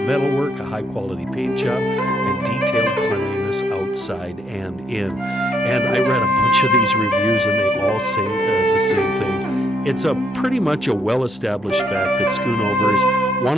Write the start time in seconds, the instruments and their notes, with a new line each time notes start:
Already playing: horsehead fiddle G4
0.02 cello C2
1.45 horsehead fiddle G4
1.62 horsehead fiddle A4
1.98 horsehead fiddle C5
2.41 horsehead fiddle D5
2.45 horsehead fiddle C5
2.61 horsehead fiddle D5
2.75 horsehead fiddle D5
2.86 horsehead fiddle C5
2.97 horsehead fiddle A4
3.11 horsehead fiddle G4
3.79 cello C2
5.19 horsehead fiddle F5
5.52 horsehead fiddle D5
6.07 horsehead fiddle C5
7.12 horsehead fiddle D5
7.57 cello C2
7.79 horsehead fiddle D5
7.88 horsehead fiddle C5
8.26 horsehead fiddle A4
8.98 horsehead fiddle G4
9.49 horsehead fiddle C4
11.34 cello C2
11.70 horsehead fiddle D5
11.79 horsehead fiddle F5
11.87 horsehead fiddle D5
11.95 horsehead fiddle F5
12.05 horsehead fiddle D5
12.27 horsehead fiddle C5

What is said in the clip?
metalwork, a high quality paint job, and detailed cleanliness outside and in. And I read a bunch of these reviews, and they all say uh, the same thing. It's a pretty much a well-established fact that Schoonover is one